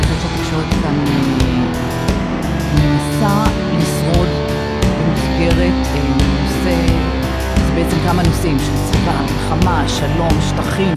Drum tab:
CC |x---------------|----------------|----------------|----------------|
HH |--x-x-xxx-xxx-xx|x-xxx-x-x-x-x-x-|x-x-x-xxx-xxx-xx|x-xxx-x-x-x-x-x-|
SD |----o-------o---|----o-------o---|----o--o----o---|----o-------o---|
BD |o---o---o---o---|o---o---o---o---|o---o---o---o---|o---o---o---o---|